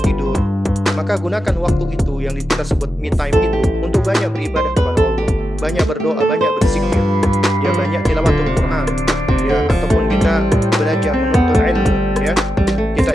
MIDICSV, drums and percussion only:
0, 0, Header, 1, 2, 480
1, 0, Start_track
1, 0, Key_signature, 0, "minor"
1, 0, Tempo, 410959
1, 46, Time_signature, 4, 2, 24, 8
1, 15326, End_track
2, 0, Start_track
2, 0, Title_t, "Drums"
2, 46, Note_on_c, 9, 36, 113
2, 46, Note_on_c, 9, 42, 83
2, 163, Note_off_c, 9, 36, 0
2, 163, Note_off_c, 9, 42, 0
2, 406, Note_on_c, 9, 36, 100
2, 411, Note_on_c, 9, 42, 80
2, 523, Note_off_c, 9, 36, 0
2, 528, Note_off_c, 9, 42, 0
2, 764, Note_on_c, 9, 42, 82
2, 766, Note_on_c, 9, 36, 94
2, 881, Note_off_c, 9, 42, 0
2, 882, Note_off_c, 9, 36, 0
2, 886, Note_on_c, 9, 42, 86
2, 1003, Note_off_c, 9, 42, 0
2, 1006, Note_on_c, 9, 38, 121
2, 1013, Note_on_c, 9, 39, 101
2, 1123, Note_off_c, 9, 38, 0
2, 1129, Note_off_c, 9, 39, 0
2, 1362, Note_on_c, 9, 42, 67
2, 1479, Note_off_c, 9, 42, 0
2, 1726, Note_on_c, 9, 36, 95
2, 1726, Note_on_c, 9, 42, 75
2, 1843, Note_off_c, 9, 36, 0
2, 1843, Note_off_c, 9, 42, 0
2, 1966, Note_on_c, 9, 36, 117
2, 1966, Note_on_c, 9, 42, 79
2, 2083, Note_off_c, 9, 36, 0
2, 2083, Note_off_c, 9, 42, 0
2, 2326, Note_on_c, 9, 36, 97
2, 2331, Note_on_c, 9, 42, 81
2, 2443, Note_off_c, 9, 36, 0
2, 2447, Note_off_c, 9, 42, 0
2, 2684, Note_on_c, 9, 42, 80
2, 2801, Note_off_c, 9, 42, 0
2, 2806, Note_on_c, 9, 42, 85
2, 2923, Note_off_c, 9, 42, 0
2, 2924, Note_on_c, 9, 42, 77
2, 2926, Note_on_c, 9, 38, 124
2, 2933, Note_on_c, 9, 39, 97
2, 3041, Note_off_c, 9, 42, 0
2, 3043, Note_off_c, 9, 38, 0
2, 3049, Note_off_c, 9, 39, 0
2, 3165, Note_on_c, 9, 36, 102
2, 3282, Note_off_c, 9, 36, 0
2, 3282, Note_on_c, 9, 42, 76
2, 3398, Note_off_c, 9, 42, 0
2, 3646, Note_on_c, 9, 36, 95
2, 3646, Note_on_c, 9, 46, 54
2, 3763, Note_off_c, 9, 36, 0
2, 3763, Note_off_c, 9, 46, 0
2, 3886, Note_on_c, 9, 36, 116
2, 3886, Note_on_c, 9, 42, 85
2, 4003, Note_off_c, 9, 36, 0
2, 4003, Note_off_c, 9, 42, 0
2, 4246, Note_on_c, 9, 36, 100
2, 4250, Note_on_c, 9, 42, 77
2, 4363, Note_off_c, 9, 36, 0
2, 4367, Note_off_c, 9, 42, 0
2, 4604, Note_on_c, 9, 42, 82
2, 4606, Note_on_c, 9, 36, 93
2, 4720, Note_off_c, 9, 42, 0
2, 4722, Note_off_c, 9, 36, 0
2, 4726, Note_on_c, 9, 42, 85
2, 4843, Note_off_c, 9, 42, 0
2, 4846, Note_on_c, 9, 38, 120
2, 4852, Note_on_c, 9, 39, 97
2, 4962, Note_off_c, 9, 38, 0
2, 4969, Note_off_c, 9, 39, 0
2, 5201, Note_on_c, 9, 42, 68
2, 5318, Note_off_c, 9, 42, 0
2, 5566, Note_on_c, 9, 36, 95
2, 5566, Note_on_c, 9, 42, 76
2, 5683, Note_off_c, 9, 36, 0
2, 5683, Note_off_c, 9, 42, 0
2, 5806, Note_on_c, 9, 36, 110
2, 5806, Note_on_c, 9, 42, 81
2, 5923, Note_off_c, 9, 36, 0
2, 5923, Note_off_c, 9, 42, 0
2, 6166, Note_on_c, 9, 36, 95
2, 6170, Note_on_c, 9, 42, 79
2, 6283, Note_off_c, 9, 36, 0
2, 6287, Note_off_c, 9, 42, 0
2, 6524, Note_on_c, 9, 42, 85
2, 6640, Note_off_c, 9, 42, 0
2, 6646, Note_on_c, 9, 42, 86
2, 6762, Note_off_c, 9, 42, 0
2, 6766, Note_on_c, 9, 36, 111
2, 6766, Note_on_c, 9, 38, 94
2, 6883, Note_off_c, 9, 36, 0
2, 6883, Note_off_c, 9, 38, 0
2, 7726, Note_on_c, 9, 36, 120
2, 7726, Note_on_c, 9, 42, 85
2, 7726, Note_on_c, 9, 49, 106
2, 7843, Note_off_c, 9, 36, 0
2, 7843, Note_off_c, 9, 42, 0
2, 7843, Note_off_c, 9, 49, 0
2, 8086, Note_on_c, 9, 36, 99
2, 8091, Note_on_c, 9, 42, 82
2, 8203, Note_off_c, 9, 36, 0
2, 8207, Note_off_c, 9, 42, 0
2, 8444, Note_on_c, 9, 42, 82
2, 8445, Note_on_c, 9, 36, 98
2, 8446, Note_on_c, 9, 37, 108
2, 8560, Note_off_c, 9, 42, 0
2, 8562, Note_off_c, 9, 36, 0
2, 8563, Note_off_c, 9, 37, 0
2, 8566, Note_on_c, 9, 42, 88
2, 8682, Note_off_c, 9, 42, 0
2, 8685, Note_on_c, 9, 38, 127
2, 8692, Note_on_c, 9, 39, 103
2, 8802, Note_off_c, 9, 38, 0
2, 8809, Note_off_c, 9, 39, 0
2, 9041, Note_on_c, 9, 42, 68
2, 9158, Note_off_c, 9, 42, 0
2, 9406, Note_on_c, 9, 36, 99
2, 9406, Note_on_c, 9, 37, 96
2, 9406, Note_on_c, 9, 42, 76
2, 9523, Note_off_c, 9, 36, 0
2, 9523, Note_off_c, 9, 37, 0
2, 9523, Note_off_c, 9, 42, 0
2, 9646, Note_on_c, 9, 36, 115
2, 9646, Note_on_c, 9, 42, 84
2, 9763, Note_off_c, 9, 36, 0
2, 9763, Note_off_c, 9, 42, 0
2, 10006, Note_on_c, 9, 36, 101
2, 10010, Note_on_c, 9, 42, 81
2, 10123, Note_off_c, 9, 36, 0
2, 10127, Note_off_c, 9, 42, 0
2, 10364, Note_on_c, 9, 42, 86
2, 10366, Note_on_c, 9, 37, 108
2, 10480, Note_off_c, 9, 42, 0
2, 10483, Note_off_c, 9, 37, 0
2, 10486, Note_on_c, 9, 42, 88
2, 10603, Note_off_c, 9, 42, 0
2, 10604, Note_on_c, 9, 42, 80
2, 10606, Note_on_c, 9, 38, 127
2, 10612, Note_on_c, 9, 39, 104
2, 10721, Note_off_c, 9, 42, 0
2, 10722, Note_off_c, 9, 38, 0
2, 10729, Note_off_c, 9, 39, 0
2, 10845, Note_on_c, 9, 36, 103
2, 10962, Note_off_c, 9, 36, 0
2, 10962, Note_on_c, 9, 42, 77
2, 11078, Note_off_c, 9, 42, 0
2, 11326, Note_on_c, 9, 36, 102
2, 11326, Note_on_c, 9, 37, 93
2, 11326, Note_on_c, 9, 46, 55
2, 11443, Note_off_c, 9, 36, 0
2, 11443, Note_off_c, 9, 37, 0
2, 11443, Note_off_c, 9, 46, 0
2, 11566, Note_on_c, 9, 36, 121
2, 11566, Note_on_c, 9, 42, 82
2, 11683, Note_off_c, 9, 36, 0
2, 11683, Note_off_c, 9, 42, 0
2, 11926, Note_on_c, 9, 36, 99
2, 11930, Note_on_c, 9, 42, 80
2, 12043, Note_off_c, 9, 36, 0
2, 12047, Note_off_c, 9, 42, 0
2, 12284, Note_on_c, 9, 42, 87
2, 12285, Note_on_c, 9, 36, 95
2, 12286, Note_on_c, 9, 37, 109
2, 12400, Note_off_c, 9, 42, 0
2, 12402, Note_off_c, 9, 36, 0
2, 12403, Note_off_c, 9, 37, 0
2, 12406, Note_on_c, 9, 42, 90
2, 12523, Note_off_c, 9, 42, 0
2, 12526, Note_on_c, 9, 38, 126
2, 12533, Note_on_c, 9, 39, 100
2, 12643, Note_off_c, 9, 38, 0
2, 12649, Note_off_c, 9, 39, 0
2, 12882, Note_on_c, 9, 42, 69
2, 12998, Note_off_c, 9, 42, 0
2, 13246, Note_on_c, 9, 36, 98
2, 13246, Note_on_c, 9, 37, 95
2, 13246, Note_on_c, 9, 42, 80
2, 13363, Note_off_c, 9, 36, 0
2, 13363, Note_off_c, 9, 37, 0
2, 13363, Note_off_c, 9, 42, 0
2, 13486, Note_on_c, 9, 36, 116
2, 13487, Note_on_c, 9, 42, 87
2, 13603, Note_off_c, 9, 36, 0
2, 13603, Note_off_c, 9, 42, 0
2, 13846, Note_on_c, 9, 36, 99
2, 13851, Note_on_c, 9, 42, 80
2, 13963, Note_off_c, 9, 36, 0
2, 13967, Note_off_c, 9, 42, 0
2, 14203, Note_on_c, 9, 42, 84
2, 14206, Note_on_c, 9, 37, 110
2, 14320, Note_off_c, 9, 42, 0
2, 14323, Note_off_c, 9, 37, 0
2, 14325, Note_on_c, 9, 42, 90
2, 14442, Note_off_c, 9, 42, 0
2, 14444, Note_on_c, 9, 42, 80
2, 14445, Note_on_c, 9, 38, 127
2, 14452, Note_on_c, 9, 39, 102
2, 14560, Note_off_c, 9, 42, 0
2, 14562, Note_off_c, 9, 38, 0
2, 14569, Note_off_c, 9, 39, 0
2, 14685, Note_on_c, 9, 36, 100
2, 14801, Note_on_c, 9, 42, 79
2, 14802, Note_off_c, 9, 36, 0
2, 14806, Note_on_c, 9, 38, 79
2, 14918, Note_off_c, 9, 42, 0
2, 14923, Note_off_c, 9, 38, 0
2, 15166, Note_on_c, 9, 36, 95
2, 15166, Note_on_c, 9, 37, 93
2, 15166, Note_on_c, 9, 42, 44
2, 15166, Note_on_c, 9, 46, 55
2, 15226, Note_off_c, 9, 42, 0
2, 15226, Note_on_c, 9, 42, 55
2, 15283, Note_off_c, 9, 36, 0
2, 15283, Note_off_c, 9, 37, 0
2, 15283, Note_off_c, 9, 46, 0
2, 15286, Note_off_c, 9, 42, 0
2, 15286, Note_on_c, 9, 42, 65
2, 15326, Note_off_c, 9, 42, 0
2, 15326, End_track
0, 0, End_of_file